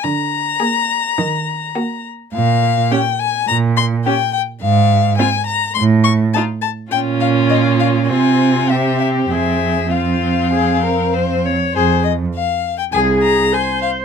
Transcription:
<<
  \new Staff \with { instrumentName = "Violin" } { \time 4/4 \key ees \dorian \tempo 4 = 103 bes''2.~ bes''8 r8 | \key f \minor f''4 g''8 aes''8 bes''8 c'''8 g''8 g''8 | f''4 aes''8 bes''8 c'''8 des'''8 a''8 a''8 | g''8 f''8 ees''8 f''8 aes''4 e''8 e''8 |
e''4 f''2~ f''8 r8 | c''8 ees''8 f''8. g''16 aes''8 bes''8 aes''8 f''8 | }
  \new Staff \with { instrumentName = "Violin" } { \time 4/4 \key ees \dorian r4 aes'4 r4 ges'4 | \key f \minor r4 g'4 r4 g'4 | r4 f'4 r4 f'4 | f'2 f'4 g'4 |
aes'4 f'4 aes'8 bes'8 c''8 des''8 | aes'8 r4. aes'8 r4. | }
  \new Staff \with { instrumentName = "Viola" } { \time 4/4 \key ees \dorian r4 bes4 r4 bes4 | \key f \minor r4 des'4 r4 des'4 | r4 c'4 r4 ees'4 | des'2 c'4 c'4 |
c'4 c'2~ c'8 r8 | r2 aes'4 c''4 | }
  \new Staff \with { instrumentName = "Cello" } { \clef bass \time 4/4 \key ees \dorian d4 r4 ees4 r4 | \key f \minor bes,4 r4 bes,4 r4 | aes,4 r4 a,4 r4 | bes,2 c2 |
f,2.~ f,8 r8 | f,4 r4 c,4 r4 | }
>>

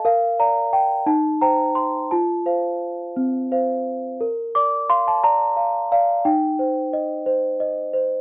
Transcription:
\new Staff \with { instrumentName = "Celesta" } { \time 6/8 \key bes \major \tempo 4. = 59 << { f''8 bes''8 g''8 a''8 bes''8 c'''8 | a''4. r4. | r8 d'''8 c'''16 a''16 bes''4 f''8 | g''2~ g''8 r8 | } \\ { bes'8 <d'' f''>4 ees'8 <c'' g''>4 | f'8 <c'' f''>4 c'8 <c'' f''>4 | bes'8 d''8 f''8 d''8 f''8 d''8 | ees'8 c''8 ees''8 c''8 ees''8 c''8 | } >> }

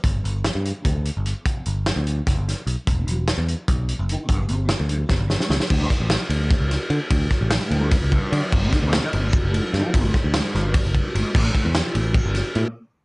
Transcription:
<<
  \new Staff \with { instrumentName = "Picked electric bass" } { \clef bass \time 7/8 \key g \lydian \tempo 4 = 149 g,,8 g,,8. g,8 r16 d,8. g,,8 r16 | r8 g,,8. d,8. fis,,16 g,,8 r16 b,,16 r16 | e,,8 e,,8. e,8 r16 b,,8. fis,,8 r16 | g,,8 g,,8. d,8. fis,,16 g,,8 r16 cis,16 r16 |
d,8 r16 a,,8 r16 d,8. cis,8 r16 d16 r16 | d,8 r16 a,,8 r16 d,8. cis,8 r16 d16 r16 | g,,8 r16 d,8 r16 g,,8. fis,,8 r16 g,16 r16 | g,,8 r16 d,8 r16 g,,8. fis,,8 r16 g,,16 r16 |
a,,8 r16 e,8 r16 a,,8. g,,8 r16 a,16 r16 | }
  \new DrumStaff \with { instrumentName = "Drums" } \drummode { \time 7/8 <hh bd>8 hh8 <hh sn>8 hh8 <hh bd>8 hh8 hh8 | <hh bd>8 hh8 <hh sn>8 hh8 <hh bd sn>8 <hh sn>8 hh8 | <hh bd>8 hh8 <hh sn>8 hh8 <hh bd>8 hh8 hh8 | <hh bd>8 hh8 <hh sn>8 hh8 <bd sn>8 sn16 sn16 sn16 sn16 |
<cymc bd>8 <bd cymr sn>8 <cymr sn>8 cymr8 <bd cymr sn>8 <cymr sn>8 cymr8 | <bd cymr>8 <bd cymr sn>8 <cymr sn>8 cymr8 <bd cymr sn>8 <bd cymr>8 cymr8 | <cymc bd>8 <bd cymr sn>8 <cymr sn>8 cymr8 <bd cymr>8 cymr8 <cymr sn>8 | <bd cymr>8 <bd cymr sn>8 <cymr sn>8 <cymr sn>8 <bd cymr>8 <bd cymr>8 cymr8 |
<cymc bd>8 <bd cymr>8 <cymr sn>8 cymr8 <bd cymr>8 <cymr sn>8 cymr8 | }
>>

